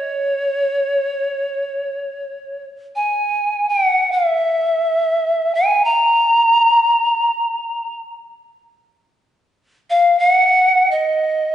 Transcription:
X:1
M:4/4
L:1/8
Q:"Swing" 1/4=83
K:C#dor
V:1 name="Pan flute"
c6- c z | g2 f e4 g | a6 z2 | [K:D#m] z3 e f2 d2 |]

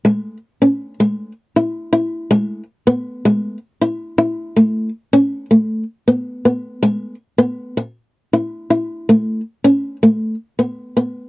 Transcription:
X:1
M:12/8
L:1/8
Q:3/8=106
K:E
V:1 name="Nylon-string guitar"
G,2 z C2 G,2 z E2 E2 | G,2 z B,2 G,2 z E2 E2 | A,2 z C2 A,2 z B,2 B,2 | G,2 z B,2 z3 E2 E2 |
A,2 z C2 A,2 z B,2 B,2 |]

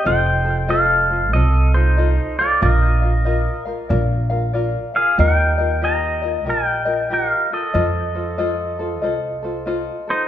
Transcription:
X:1
M:4/4
L:1/8
Q:"Swing" 1/4=94
K:Fdor
V:1 name="Pedal steel guitar"
[cg]2 [=Af]2 [Ae] [Ec]2 [Fd] | [Be]3 z4 [Af] | [Bg]2 [eb]2 [Bg]2 [Bf] [=Ae]- | [=Ae]3 z4 [Ec] |]
V:2 name="Ukulele"
[F=Ace] [FAc] [FAce] [FAc] [FAce] [FAc] [FAce] [FAc] | [FBef] [FBf] [FBef] [FBf] [FBdf] [FBf] [FBdf] [FBf] | [FGBe] [FBe] [FGBe] [FBe] [FGBe] [FBe] [FGBe] [Fe] | [F=Ace] [FAc] [FAce] [FAc] [FAce] [FAc] [FAce] [FAc] |]
V:3 name="Upright bass" clef=bass
F,,,4 C,,4 | B,,,4 B,,,4 | E,,4 B,,,4 | F,,4 C,,4 |]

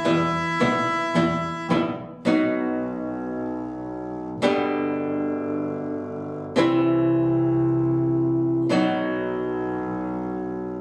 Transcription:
X:1
M:4/4
L:1/8
Q:1/4=111
K:Bphr
V:1 name="Bandoneon"
[Ee]6 z2 | z8 | z8 | z8 |
z8 |]
V:2 name="Nylon-string guitar" clef=bass
[B,,E,G,B,E] z [B,,E,G,B,E] z [B,,E,G,B,E] z [B,,E,G,B,E] z | [B,,F,B,^DF]8 | [B,,D,G,B,G]8 | [C,E,G,CE]8 |
[B,,F,B,^DF]8 |]
V:3 name="Double bass" clef=bass
E,, z B,,, z E,, z B,,, z | B,,,8 | G,,,8 | C,,8 |
B,,,8 |]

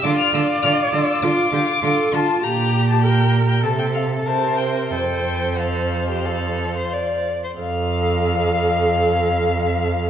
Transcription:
X:1
M:4/4
L:1/16
Q:1/4=94
K:F
V:1 name="Violin"
d' f' e'2 f'2 e'2 d'6 a2 | b3 a g3 g a g f2 a2 g2 | g4 f8- f2 z2 | f16 |]
V:2 name="Viola"
d8 F2 G2 A2 F2 | G4 B4 A4 c4 | c12- c2 z2 | A16 |]
V:3 name="Violin"
F2 F2 F2 F2 F2 F2 F2 F2 | G4 G4 A4 B4 | A4 A3 G A3 c d3 c | f16 |]
V:4 name="Cello" clef=bass
D,2 D,2 D,2 D,2 D,2 D,2 D,2 D,2 | B,,8 C,4 C,4 | F,,12- F,,2 z2 | F,,16 |]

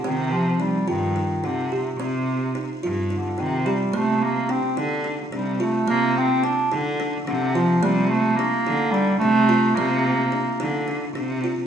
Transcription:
X:1
M:7/8
L:1/8
Q:1/4=108
K:Cdor
V:1 name="Kalimba"
C2 E F E E G | C2 E F E E G | B,2 D E D D F | B,2 D E D D F |
B,2 D E D D F | B,2 D E D D F |]
V:2 name="Bass clarinet" clef=bass
E, F, G, E,2 D, C, | C,3 z D, E, G, | A, B, C z2 G, A, | B, C D z2 D, F, |
G, A, B,2 G, A,2 | B,4- B, z2 |]
V:3 name="Cello" clef=bass
C,3 G,,2 C,2 | C,3 G,,2 C,2 | C,3 D,2 C,2 | C,3 D,2 C,2 |
C,3 D,2 C,2 | C,3 D,2 C,2 |]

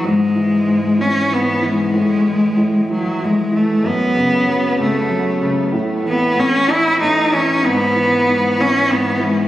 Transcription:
X:1
M:6/8
L:1/8
Q:3/8=63
K:E
V:1 name="Cello"
G,3 C B, G,- | G,3 F, G, A, | B,3 A,2 z | z B, C E D C |
B,3 C B, G, |]
V:2 name="Grand piano" clef=bass
G,, E, G,, E, G,, E, | A,, E, A,, E, A,, E, | F,, C, F, C, F, C, | A,, E, A,, E, A,, E, |
G,, E, G,, E, G,, E, |]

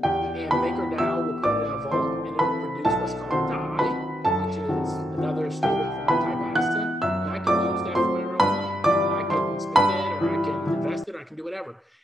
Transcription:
X:1
M:3/4
L:1/8
Q:1/4=130
K:Em
V:1 name="Upright piano"
[Gg]2 [Bb]2 [ee']2 | [dd']2 [cc']2 [Bb]2 | [Aa]2 [cc']2 [Bb]2 | [Aa]4- [Aa] z |
[Gg]2 [Bb]2 [ff']2 | [ee']2 [dd']2 [cc']2 | [Bb]2 [dd']2 [cc']2 | [Bb]4- [Bb] z |]
V:2 name="Upright piano" clef=bass
E,,2 [E,B,G]2 [E,B,G]2 | A,,,2 [E,CA]2 [E,CA]2 | B,,,2 [^D,CF]2 [D,CF]2 | F,,2 [^D,CF]2 [D,CF]2 |
C,,2 [E,B,E]2 [E,B,E]2 | F,,2 [F,A,C]2 [F,A,C]2 | G,,2 [E,G,E]2 [E,G,E]2 | G,,2 [E,G,E]2 [E,G,E]2 |]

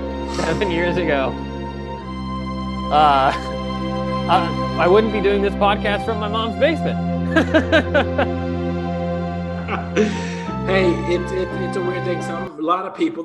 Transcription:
X:1
M:6/8
L:1/8
Q:3/8=59
K:Cmix
V:1 name="Violin section"
b2 a b3 | c'6 | c'3 g z g | f3 c3 |
f4- f b | a3 g3 |]
V:2 name="Oboe"
z6 | z6 | z6 | z6 |
z6 | e d c4 |]
V:3 name="Violin section"
[Bc]6 | [Gc]6- | [Gc]6 | [Gc]6- |
[Gc]4- [Gc] B | A3 G3 |]
V:4 name="Viola section"
[C,F]6 | [CE]6- | [CE]6 | [CF]6- |
[CF]4- [CF] z | [G,E] [G,E] [G,E] [G,E] [G,E] [G,E] |]
V:5 name="Cello section" clef=bass
_D,,6 | C,,6- | C,,6 | F,,6- |
F,,4- F,, z | C,,3 C,,3 |]
V:6 name="Double bass section" clef=bass
z6 | z6 | z6 | z6 |
z6 | C,,3 C,,3 |]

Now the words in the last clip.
seven years ago, uh, uh, I wouldn't be doing this podcast from my mom's basement. hey, it's it, it's a weird thing. Some a lot of people.